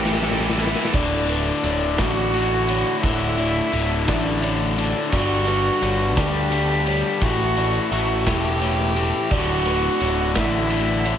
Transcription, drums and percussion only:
0.05 snare
0.14 snare
0.22 snare
0.31 snare
0.40 snare
0.50 snare
0.58 snare
0.67 snare
0.75 snare
0.85 snare
0.93 kick, crash
1.29 ride
1.64 ride
1.98 kick, snare, ride
2.33 ride
2.69 ride
3.03 kick, ride
3.38 ride
3.73 ride
4.08 kick, snare, ride
4.43 ride
4.78 ride
5.13 kick, crash
5.48 ride
5.82 ride
6.17 kick, snare, ride
6.52 ride
6.86 ride
7.22 kick, ride
7.57 ride
7.92 ride
8.27 kick, snare, ride
8.61 ride
8.96 ride
9.31 kick, crash
9.66 ride
10.00 ride
10.36 kick, snare, ride
10.70 ride
11.05 ride

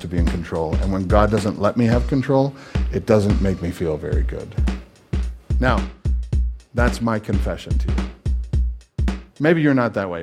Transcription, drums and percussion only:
0.00 closed hi-hat, tambourine
0.18 kick, closed hi-hat
0.27 snare, clap, closed hi-hat, tambourine
0.45 closed hi-hat
0.55 closed hi-hat, tambourine
0.73 kick, snare, closed hi-hat
0.82 closed hi-hat, tambourine
1.00 closed hi-hat
1.10 kick, closed hi-hat
1.28 closed hi-hat
1.37 snare, clap, closed hi-hat, tambourine
1.55 closed hi-hat
1.65 closed hi-hat, tambourine
1.83 closed hi-hat
1.92 kick, snare, crash
2.75 kick, snare
3.30 kick, snare, crash
4.12 kick, closed hi-hat
4.40 closed hi-hat
4.57 kick, closed hi-hat
4.67 snare, clap, closed hi-hat
4.96 closed hi-hat
5.13 kick, snare, closed hi-hat
5.23 closed hi-hat
5.50 kick, closed hi-hat
5.68 kick, snare, closed hi-hat
5.78 snare, clap, closed hi-hat
6.05 kick, closed hi-hat
6.23 closed hi-hat
6.33 kick, closed hi-hat
6.60 closed hi-hat
6.78 kick, closed hi-hat
6.87 snare, clap, closed hi-hat
7.16 closed hi-hat
7.33 kick, snare, closed hi-hat
7.43 closed hi-hat
7.71 kick, closed hi-hat
7.88 kick, snare, closed hi-hat
7.98 snare, clap, closed hi-hat
8.26 kick, closed hi-hat
8.44 closed hi-hat
8.53 kick, closed hi-hat
8.81 closed hi-hat
8.98 kick, closed hi-hat
9.08 snare, clap, closed hi-hat
9.36 closed hi-hat

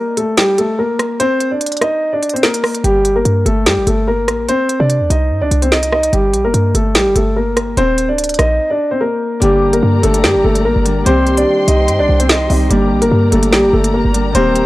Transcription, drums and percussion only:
0.17 closed hi-hat
0.37 snare, closed hi-hat
0.58 closed hi-hat
0.99 cross-stick, closed hi-hat
1.20 closed hi-hat
1.40 closed hi-hat
1.61 closed hi-hat
1.66 closed hi-hat
1.72 closed hi-hat
1.77 closed hi-hat
1.81 cross-stick, closed hi-hat
2.23 closed hi-hat
2.29 closed hi-hat
2.36 closed hi-hat
2.43 snare
2.54 closed hi-hat
2.64 cross-stick, open hi-hat
2.75 closed hi-hat
2.84 closed hi-hat
3.05 closed hi-hat
3.25 closed hi-hat
3.46 closed hi-hat
3.66 snare, closed hi-hat
3.87 closed hi-hat
4.28 cross-stick, closed hi-hat
4.49 closed hi-hat
4.69 closed hi-hat
4.90 closed hi-hat
5.10 closed hi-hat
5.51 closed hi-hat
5.62 closed hi-hat
5.72 snare
5.83 closed hi-hat
5.92 cross-stick
6.03 closed hi-hat
6.13 closed hi-hat
6.34 closed hi-hat
6.54 closed hi-hat
6.75 closed hi-hat
6.95 snare, closed hi-hat
7.16 closed hi-hat
7.57 cross-stick, closed hi-hat
7.77 closed hi-hat
7.98 closed hi-hat
8.18 closed hi-hat
8.24 closed hi-hat
8.29 closed hi-hat
8.34 closed hi-hat
8.39 cross-stick, closed hi-hat
9.42 closed hi-hat
9.73 closed hi-hat
10.03 closed hi-hat
10.14 closed hi-hat
10.24 snare
10.55 closed hi-hat
10.86 closed hi-hat
11.06 closed hi-hat
11.27 closed hi-hat
11.37 closed hi-hat
11.68 closed hi-hat
11.88 closed hi-hat
12.20 closed hi-hat
12.29 snare
12.50 open hi-hat
12.71 closed hi-hat
13.02 closed hi-hat
13.32 closed hi-hat
13.43 closed hi-hat
13.53 snare
13.84 closed hi-hat
14.14 closed hi-hat
14.35 closed hi-hat
14.56 closed hi-hat

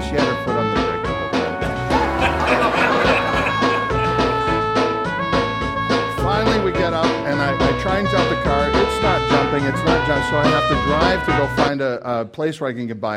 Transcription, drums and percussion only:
0.05 high conga
0.18 snare, closed hi-hat, tambourine
0.33 high conga
0.47 closed hi-hat, low conga
0.62 low conga
0.75 kick, snare, closed hi-hat, tambourine, muted conga
1.03 kick, closed hi-hat, high conga
1.33 snare, closed hi-hat, tambourine, muted conga, high conga
1.61 kick, closed hi-hat, high conga
1.76 closed hi-hat
1.90 kick, snare, closed hi-hat, tambourine
2.19 kick, closed hi-hat, muted conga
2.33 high conga
2.47 snare, tambourine
2.62 snare, high conga
2.76 snare, muted conga, low conga
2.90 snare, low conga
3.04 kick, snare, closed hi-hat, tambourine
3.33 kick, closed hi-hat, muted conga, high conga
3.61 snare, closed hi-hat, tambourine, muted conga, high conga
3.90 kick, closed hi-hat, high conga
4.04 snare, closed hi-hat, low conga
4.18 kick, snare, closed hi-hat, tambourine, muted conga, high conga
4.47 kick, closed hi-hat, muted conga
4.61 closed hi-hat, high conga
4.75 snare, closed hi-hat, tambourine, muted conga
4.91 high conga
5.04 closed hi-hat, low conga
5.19 low conga
5.33 kick, snare, closed hi-hat, tambourine
5.60 kick, closed hi-hat, high conga
5.89 snare, closed hi-hat, tambourine, muted conga, high conga
6.18 kick, closed hi-hat, muted conga, high conga
6.32 snare, closed hi-hat, low conga
6.45 kick, snare, closed hi-hat, tambourine, muted conga, high conga
6.75 kick, closed hi-hat, muted conga
6.89 closed hi-hat, high conga
7.03 snare, closed hi-hat, tambourine
7.18 high conga
7.31 closed hi-hat, muted conga, low conga
7.46 low conga
7.60 kick, snare, closed hi-hat, tambourine
7.88 kick, closed hi-hat, muted conga, high conga
8.16 snare, closed hi-hat, tambourine, muted conga, high conga
8.45 kick, closed hi-hat, muted conga, high conga
8.59 closed hi-hat, low conga
8.73 kick, snare, closed hi-hat, tambourine, muted conga, high conga
9.02 kick, closed hi-hat, muted conga
9.16 closed hi-hat, high conga
9.30 snare, closed hi-hat, tambourine, muted conga
9.44 high conga
9.58 closed hi-hat, muted conga, low conga
9.74 low conga
9.87 kick, snare, closed hi-hat, tambourine
10.15 kick, closed hi-hat, muted conga, high conga
10.43 snare, closed hi-hat, tambourine, muted conga, high conga
10.72 kick, closed hi-hat, high conga
10.87 snare, closed hi-hat, low conga
11.01 kick, snare, closed hi-hat, tambourine, high conga
11.29 kick, closed hi-hat
11.43 closed hi-hat, high conga
11.57 snare, closed hi-hat, tambourine, muted conga

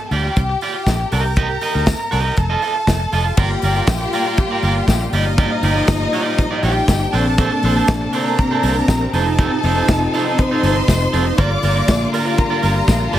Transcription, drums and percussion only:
0.11 open hi-hat
0.36 kick, closed hi-hat
0.61 open hi-hat
0.87 kick, snare, closed hi-hat, tambourine
1.12 open hi-hat
1.36 kick, closed hi-hat
1.61 open hi-hat
1.86 kick, snare, closed hi-hat, tambourine
2.12 open hi-hat
2.37 kick, closed hi-hat
2.62 open hi-hat
2.87 kick, snare, closed hi-hat, tambourine
3.13 open hi-hat
3.37 kick, crash
3.62 open hi-hat
3.87 kick, snare, closed hi-hat, tambourine
4.13 open hi-hat
4.37 kick, closed hi-hat
4.63 open hi-hat
4.88 kick, snare, closed hi-hat, tambourine
5.13 open hi-hat
5.38 kick, closed hi-hat
5.63 open hi-hat
5.87 kick, snare, closed hi-hat, tambourine
6.13 open hi-hat
6.38 kick, closed hi-hat
6.63 open hi-hat
6.88 kick, snare, closed hi-hat, tambourine
7.13 open hi-hat
7.38 kick, closed hi-hat
7.63 open hi-hat
7.88 kick, snare, closed hi-hat, tambourine
8.13 open hi-hat
8.38 kick, closed hi-hat
8.63 open hi-hat
8.88 kick, snare, closed hi-hat, tambourine
9.14 open hi-hat
9.39 kick, closed hi-hat
9.63 open hi-hat
9.88 kick, snare, closed hi-hat, tambourine
10.14 open hi-hat
10.38 kick, closed hi-hat
10.63 open hi-hat
10.88 kick, snare, closed hi-hat, tambourine
11.13 open hi-hat
11.38 kick, closed hi-hat
11.63 open hi-hat
11.88 kick, snare, closed hi-hat, tambourine
12.14 open hi-hat
12.38 kick, closed hi-hat
12.63 open hi-hat
12.88 kick, snare, closed hi-hat, tambourine
13.13 open hi-hat

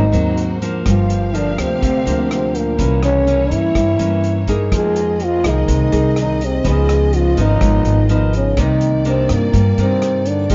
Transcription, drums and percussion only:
0.13 closed hi-hat
0.37 closed hi-hat
0.62 closed hi-hat
0.86 kick, cross-stick, closed hi-hat
1.10 closed hi-hat
1.35 closed hi-hat
1.58 cross-stick, closed hi-hat
1.82 kick, closed hi-hat
2.07 closed hi-hat
2.31 cross-stick, closed hi-hat
2.55 closed hi-hat
2.79 kick, closed hi-hat
3.03 cross-stick, closed hi-hat
3.27 closed hi-hat
3.51 closed hi-hat
3.75 kick, cross-stick, closed hi-hat
3.99 closed hi-hat
4.24 closed hi-hat
4.48 kick, closed hi-hat
4.72 kick, cross-stick, closed hi-hat
4.96 closed hi-hat
5.20 closed hi-hat
5.44 cross-stick, closed hi-hat
5.68 kick, closed hi-hat
5.92 closed hi-hat
6.16 cross-stick, closed hi-hat
6.41 closed hi-hat
6.65 kick, closed hi-hat
6.89 cross-stick, closed hi-hat
7.13 closed hi-hat
7.37 closed hi-hat
7.61 kick, cross-stick, closed hi-hat
7.85 closed hi-hat
8.09 closed hi-hat
8.33 closed hi-hat
8.57 kick, cross-stick, closed hi-hat
8.81 closed hi-hat
9.05 closed hi-hat
9.29 cross-stick, closed hi-hat
9.53 kick, closed hi-hat
9.78 closed hi-hat
10.02 cross-stick, closed hi-hat
10.26 closed hi-hat
10.50 kick, closed hi-hat

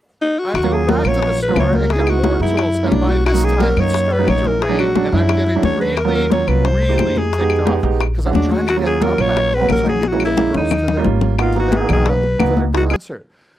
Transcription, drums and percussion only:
0.55 high bongo, high conga, claves
0.71 high bongo, high conga
0.89 high bongo, high conga
1.05 high conga, claves
1.22 high bongo, high conga
1.40 high bongo, high conga
1.56 high bongo, low bongo, high conga, claves
1.73 high bongo, high conga
1.90 high bongo, high conga
2.07 high bongo, high conga, claves
2.24 high bongo, high conga
2.57 high bongo, high conga, claves
2.75 high bongo, high conga
2.92 high bongo, low bongo, high conga
3.09 high bongo
3.26 high bongo, claves
3.43 high bongo, high conga
3.60 high bongo, high conga
3.77 high conga, claves
3.94 high bongo, high conga
4.11 high bongo, high conga
4.28 high bongo, low bongo, high conga, claves
4.45 high bongo, high conga
4.62 high bongo, high conga
4.79 high bongo, high conga, claves
4.96 high bongo, high conga
5.29 high bongo, high conga, claves
5.46 high bongo, high conga
5.63 high bongo, low bongo, high conga
5.80 high bongo
5.97 high bongo, high conga, claves
6.15 high bongo, high conga
6.31 high bongo, high conga
6.48 high conga, claves
6.65 high bongo, high conga
6.82 high bongo, high conga
6.98 high bongo, low bongo, high conga, claves
7.16 high bongo, high conga
7.33 high bongo, high conga
7.50 high bongo, high conga, claves
7.67 high bongo, high conga
8.00 high bongo, high conga, claves
8.18 high bongo, high conga
8.34 high bongo, low bongo, high conga
8.51 high bongo, high conga
8.68 high bongo, high conga, claves
8.85 high bongo, high conga
9.02 high bongo, high conga
9.18 high conga, claves
9.35 high bongo, high conga
9.52 high bongo, high conga
9.69 high bongo, low bongo, high conga, claves
9.86 high bongo, high conga
10.03 high bongo, high conga
10.20 high conga, claves
10.37 low bongo, high conga
10.54 low bongo
10.71 low bongo, high conga, claves
10.88 low bongo, high conga
11.04 low bongo, high conga
11.21 low bongo
11.39 high bongo, high conga, claves
11.56 high bongo, high conga
11.72 high bongo, high conga
11.89 high conga, low conga, claves
12.06 high bongo, high conga
12.23 high bongo, high conga
12.40 high bongo, low bongo, high conga, claves
12.57 high bongo, high conga
12.73 high bongo, high conga
12.90 high bongo, high conga, claves

